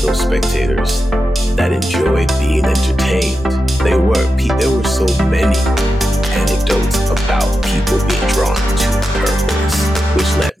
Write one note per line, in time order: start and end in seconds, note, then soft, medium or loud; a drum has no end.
0.08 0.17 F1 medium
0.08 0.17 A3 medium
0.08 0.17 C4 medium
0.08 0.17 F4 medium
0.08 0.17 A4 medium
0.08 0.17 C5 loud
0.19 0.40 F1 loud
0.19 0.37 A3 medium
0.19 0.37 C4 medium
0.19 0.37 F4 medium
0.19 0.37 A4 medium
0.19 0.37 C5 medium
0.43 0.75 F1 medium
0.43 0.75 A3 medium
0.43 0.75 C4 medium
0.43 0.75 F4 medium
0.43 0.75 A4 medium
0.43 0.75 F5 medium
0.43 open hi-hat loud
0.78 1.10 F1 medium
0.78 1.10 A3 loud
0.78 1.10 C4 medium
0.78 1.10 F4 medium
0.78 1.10 A4 medium
0.78 1.10 D5 loud
0.89 open hi-hat loud
1.12 1.57 F1 medium
1.12 1.56 A3 medium
1.12 1.56 C4 medium
1.12 1.56 F4 medium
1.12 1.56 A4 medium
1.12 1.56 D5 loud
1.36 open hi-hat loud
1.59 1.92 F2 medium
1.59 1.91 A3 medium
1.59 1.91 C4 medium
1.59 1.91 F4 medium
1.59 1.91 A4 medium
1.59 1.91 F5 medium
1.82 open hi-hat loud
1.94 2.03 F2 medium
1.94 2.03 A3 medium
1.94 2.03 C4 medium
1.94 2.03 F4 medium
1.94 2.03 A4 medium
1.94 2.03 C5 loud
2.05 2.26 C2 loud
2.05 2.23 G3 medium
2.05 2.24 C4 medium
2.05 2.23 E4 medium
2.05 2.24 G4 medium
2.05 2.23 C5 medium
2.29 2.61 C2 medium
2.29 2.61 G3 medium
2.29 2.61 C4 medium
2.29 2.61 E4 medium
2.29 2.61 G4 medium
2.29 2.61 E5 medium
2.29 open hi-hat loud
2.64 2.96 C2 loud
2.64 2.96 G3 medium
2.64 2.96 C4 medium
2.64 2.96 E4 medium
2.64 2.96 G4 medium
2.64 2.96 D5 loud
2.75 open hi-hat loud
2.98 3.43 C2 medium
2.98 3.42 G3 medium
2.98 3.42 C4 medium
2.98 3.42 E4 medium
2.98 3.42 G4 medium
2.98 3.42 D5 loud
3.22 open hi-hat loud
3.45 3.78 C2 medium
3.45 3.77 G3 medium
3.45 3.77 C4 medium
3.45 3.77 E4 medium
3.45 3.77 G4 medium
3.45 3.77 E5 medium
3.68 open hi-hat loud
3.80 3.89 C2 medium
3.80 3.89 G3 medium
3.80 3.89 C4 medium
3.80 3.89 E4 medium
3.80 3.89 G4 medium
3.80 3.89 A#4 loud
3.91 4.13 C2 loud
3.91 4.09 G3 medium
3.91 4.09 C4 medium
3.91 4.09 E4 medium
3.91 4.09 G4 medium
3.91 4.09 C5 medium
4.15 4.47 C2 medium
4.15 4.47 G3 medium
4.15 4.47 C4 medium
4.15 4.47 E4 medium
4.15 4.47 G4 medium
4.15 4.47 E5 medium
4.15 open hi-hat loud
4.50 4.82 C2 medium
4.50 4.82 G3 loud
4.50 4.82 C4 medium
4.50 4.82 E4 medium
4.50 4.82 G4 medium
4.50 4.82 D5 loud
4.61 open hi-hat loud
4.84 5.17 C2 medium
4.84 5.17 G3 medium
4.84 5.17 C4 medium
4.84 5.17 E4 medium
4.84 5.17 G4 medium
4.84 5.17 D5 loud
5.08 open hi-hat loud
5.19 5.40 C2 medium
5.19 5.37 G3 medium
5.19 5.37 C4 medium
5.19 5.37 E4 medium
5.19 5.37 G4 medium
5.19 5.37 E5 loud
5.43 5.64 C2 medium
5.43 5.62 G3 medium
5.43 5.62 C4 medium
5.43 5.62 E4 medium
5.43 5.62 G4 medium
5.43 5.62 E5 loud
5.54 open hi-hat loud
5.66 5.75 C2 medium
5.66 5.75 G3 medium
5.66 5.75 C4 medium
5.66 5.75 E4 medium
5.66 5.75 G4 medium
5.66 5.75 A#4 medium
5.78 5.99 G1 loud
5.78 5.96 G3 medium
5.78 5.96 A#3 medium
5.78 5.96 D4 medium
5.78 5.96 G4 medium
5.78 5.96 A#4 medium
5.78 clap soft
5.78 cabasa soft
6.01 6.33 G1 medium
6.01 6.33 G3 medium
6.01 6.33 A#3 medium
6.01 6.33 D4 medium
6.01 6.33 G4 medium
6.01 6.33 D5 medium
6.01 open hi-hat loud
6.01 cabasa medium
6.13 cabasa soft
6.24 clap soft
6.24 cabasa soft
6.36 6.68 G1 medium
6.36 6.68 G3 medium
6.36 6.68 A#3 medium
6.36 6.68 D4 medium
6.36 6.68 G4 medium
6.36 6.68 C5 medium
6.47 open hi-hat loud
6.47 cabasa medium
6.60 cabasa soft
6.70 6.91 G1 medium
6.70 6.89 G3 medium
6.70 6.88 A#3 medium
6.70 6.89 D4 medium
6.70 6.88 G4 medium
6.70 6.88 A#4 medium
6.70 clap medium
6.70 cabasa soft
6.83 cabasa soft
6.94 7.26 G1 medium
6.94 7.26 G3 medium
6.94 7.26 A#3 medium
6.94 7.26 D4 medium
6.94 7.26 G4 medium
6.94 7.26 D5 medium
6.94 open hi-hat loud
6.94 cabasa medium
7.06 cabasa soft
7.17 clap medium
7.17 cabasa soft
7.29 7.61 G1 medium
7.29 7.61 G3 medium
7.29 7.61 A#3 medium
7.29 7.61 D4 medium
7.29 7.61 G4 medium
7.29 7.61 C5 medium
7.41 open hi-hat loud
7.41 cabasa medium
7.53 cabasa soft
7.64 7.85 G1 loud
7.64 7.82 G3 medium
7.64 7.82 A#3 medium
7.64 7.82 D4 medium
7.64 7.82 G4 medium
7.64 7.82 A#4 medium
7.64 clap medium
7.64 cabasa soft
7.87 8.19 G1 medium
7.87 8.19 G3 medium
7.87 8.19 A#3 medium
7.87 8.19 D4 medium
7.87 8.19 G4 medium
7.87 8.19 D5 medium
7.87 open hi-hat medium
7.87 cabasa medium
7.99 cabasa soft
8.10 clap medium
8.10 cabasa soft
8.22 8.54 G1 loud
8.22 8.54 G3 medium
8.22 8.54 A#3 medium
8.22 8.54 D4 medium
8.22 8.54 G4 medium
8.22 8.54 C5 loud
8.33 open hi-hat loud
8.33 cabasa medium
8.46 cabasa soft
8.57 8.78 G1 loud
8.57 8.75 G3 medium
8.57 8.75 A#3 medium
8.57 8.75 D4 medium
8.57 8.75 G4 medium
8.57 8.75 A#4 medium
8.57 clap medium
8.57 cabasa soft
8.69 cabasa soft
8.80 9.12 G1 medium
8.80 9.12 G3 medium
8.80 9.12 A#3 medium
8.80 9.12 D4 medium
8.80 9.12 G4 medium
8.80 9.12 D5 medium
8.80 open hi-hat loud
8.80 cabasa medium
8.92 cabasa soft
9.03 clap medium
9.03 cabasa soft
9.15 9.47 G1 loud
9.15 9.47 G3 medium
9.15 9.47 A#3 medium
9.15 9.47 D4 medium
9.15 9.47 G4 medium
9.15 9.47 C5 loud
9.26 open hi-hat loud
9.26 cabasa medium
9.38 cabasa soft
9.50 9.71 D2 loud
9.50 9.68 G3 medium
9.50 9.68 A3 medium
9.50 9.68 D4 medium
9.50 9.68 G4 medium
9.50 9.68 A4 medium
9.50 clap medium
9.50 cabasa soft
9.73 9.94 D2 medium
9.73 9.94 G3 medium
9.73 9.94 A3 medium
9.73 9.94 D4 medium
9.73 9.94 G4 medium
9.73 9.94 D5 medium
9.73 clap medium
9.73 open hi-hat loud
9.73 cabasa medium
9.85 cabasa soft
9.96 10.17 D2 loud
9.96 10.14 G3 medium
9.96 10.14 A3 medium
9.96 10.14 D4 medium
9.96 10.14 G4 medium
9.96 10.14 A4 medium
9.96 clap medium
9.96 cabasa soft
10.19 10.40 D2 medium
10.19 10.41 G3 medium
10.19 10.41 A3 medium
10.19 10.41 D4 medium
10.19 10.41 G4 medium
10.19 10.41 D5 medium
10.19 clap medium
10.19 open hi-hat loud
10.19 cabasa medium
10.32 cabasa soft
10.43 10.49 D2 loud
10.43 10.49 G3 medium
10.43 10.49 A3 medium
10.43 10.49 D4 medium
10.43 10.49 G4 medium
10.43 10.49 A4 medium
10.43 clap medium
10.43 cabasa soft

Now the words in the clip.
those spectators that enjoyed being entertained, they were, there were so many anecdotes about people being drawn to her voice, which let